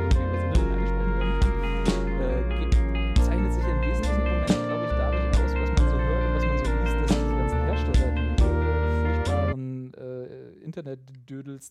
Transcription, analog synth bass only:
0, 0, Header, 1, 2, 480
1, 0, Start_track
1, 0, Key_signature, -2, "major"
1, 0, Tempo, 869565
1, 307, Time_signature, 6, 3, 24, 8
1, 5264, End_track
2, 0, Start_track
2, 0, Title_t, "Analog synth bass"
2, 0, Program_c, 0, 38
2, 0, Note_on_c, 0, 41, 94
2, 286, Note_off_c, 0, 41, 0
2, 307, Note_on_c, 0, 30, 120
2, 765, Note_off_c, 0, 30, 0
2, 784, Note_on_c, 0, 29, 85
2, 1268, Note_on_c, 0, 34, 93
2, 1276, Note_off_c, 0, 29, 0
2, 1485, Note_off_c, 0, 34, 0
2, 1504, Note_on_c, 0, 33, 98
2, 1723, Note_off_c, 0, 33, 0
2, 1746, Note_on_c, 0, 34, 105
2, 2204, Note_off_c, 0, 34, 0
2, 2228, Note_on_c, 0, 36, 96
2, 2446, Note_off_c, 0, 36, 0
2, 2469, Note_on_c, 0, 36, 45
2, 2517, Note_off_c, 0, 36, 0
2, 2709, Note_on_c, 0, 36, 92
2, 3166, Note_off_c, 0, 36, 0
2, 3190, Note_on_c, 0, 34, 98
2, 3646, Note_off_c, 0, 34, 0
2, 3670, Note_on_c, 0, 33, 97
2, 4127, Note_off_c, 0, 33, 0
2, 4151, Note_on_c, 0, 38, 89
2, 4367, Note_off_c, 0, 38, 0
2, 4386, Note_on_c, 0, 38, 93
2, 4604, Note_off_c, 0, 38, 0
2, 4629, Note_on_c, 0, 39, 114
2, 5086, Note_off_c, 0, 39, 0
2, 5112, Note_on_c, 0, 41, 91
2, 5264, Note_off_c, 0, 41, 0
2, 5264, End_track
0, 0, End_of_file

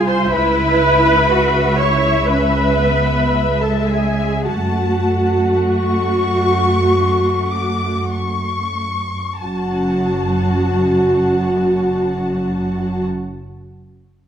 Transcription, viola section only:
0, 0, Header, 1, 2, 480
1, 0, Start_track
1, 0, Key_signature, 3, "minor"
1, 0, Tempo, 977199
1, 162, Time_signature, 4, 2, 24, 8
1, 1124, Tempo, 1047120
1, 1604, Tempo, 1138520
1, 2084, Tempo, 1217039
1, 3524, Tempo, 1295896
1, 4004, Tempo, 1234568
1, 4964, Tempo, 1265823
1, 5868, End_track
2, 0, Start_track
2, 0, Title_t, "Viola section"
2, 0, Program_c, 0, 48
2, 34, Note_on_c, 0, 72, 77
2, 155, Note_off_c, 0, 72, 0
2, 158, Note_on_c, 0, 71, 99
2, 876, Note_on_c, 0, 73, 88
2, 877, Note_off_c, 0, 71, 0
2, 1123, Note_off_c, 0, 73, 0
2, 1123, Note_on_c, 0, 71, 80
2, 1720, Note_off_c, 0, 71, 0
2, 1721, Note_on_c, 0, 69, 66
2, 1837, Note_on_c, 0, 68, 63
2, 1840, Note_off_c, 0, 69, 0
2, 2078, Note_off_c, 0, 68, 0
2, 2080, Note_on_c, 0, 66, 74
2, 3522, Note_off_c, 0, 66, 0
2, 4008, Note_on_c, 0, 66, 64
2, 5398, Note_off_c, 0, 66, 0
2, 5868, End_track
0, 0, End_of_file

